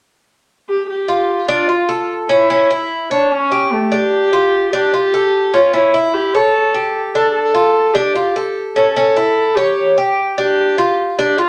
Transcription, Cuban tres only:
1.08 F4
1.48 D4
1.69 F4
1.89 A4
2.29 C#4
2.50 C#4
2.71 E4
3.11 C#5
3.52 G4
3.92 D4
4.33 F4
4.73 D4
4.94 F4
5.14 A4
5.54 C#4
5.73 C#4
5.94 E4
6.35 C#5
6.74 G4
7.15 D4
7.55 F4
7.95 D4
8.15 F4
8.36 A4
8.76 C#4
8.96 C#4
9.16 E4
9.57 C#5
9.98 G4
10.38 D4
10.78 F4
11.19 D4
11.38 F4

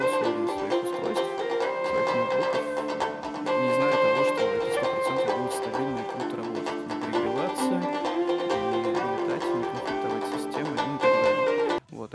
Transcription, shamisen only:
0.01 G3 D4
0.12 G3 D4
0.24 G3 D4
0.47 G3 D4
0.58 G3 D4
0.70 F3 C4
0.93 F3 C4
1.04 F3 C4
1.16 F3 C4
1.38 F3 C4
1.50 F3 C4
1.60 C3 G3
1.84 C3 G3
1.96 C3 G3
2.07 C3 G3
2.30 C3 G3
2.42 C3 G3
2.53 D3 A3
2.77 D3 A3
2.88 D3 A3
3.00 D3 A3
3.23 D3 A3
3.34 D3 A3
3.46 G3 D4
3.68 G3 D4
3.80 G3 D4
3.92 G3 D4
4.15 G3 D4
4.26 G3 D4
4.38 F3 C4
4.60 F3 C4
4.72 F3 C4
4.83 F3 C4
5.06 F3 C4
5.16 F3 C4
5.28 C3 G3
5.51 C3 G3
5.62 C3 G3
5.74 C3 G3
5.97 C3 G3
6.09 C3 G3
6.20 D3 A3
6.43 D3 A3
6.55 D3 A3
6.66 D3 A3
6.90 D3 A3
7.01 D3 A3
7.13 G3 D4
7.36 G3 D4
7.47 G3 D4
7.58 G3 D4
7.82 G3 D4
7.93 G3 D4
8.05 F3 C4
8.27 F3 C4
8.38 F3 C4
8.50 F3 C4
8.72 F3 C4
8.84 F3 C4
8.95 C3 G3
9.18 C3 G3
9.30 C3 G3
9.40 C3 G3
9.63 C3 G3
9.75 C3 G3
9.85 D3 A3
10.10 D3 A3
10.21 D3 A3
10.32 D3 A3
10.54 D3 A3
10.65 D3 A3
10.77 G3 D4
11.00 G3 D4
11.12 G3 D4
11.24 G3 D4
11.46 G3 D4
11.58 G3 D4
11.69 G3 D4

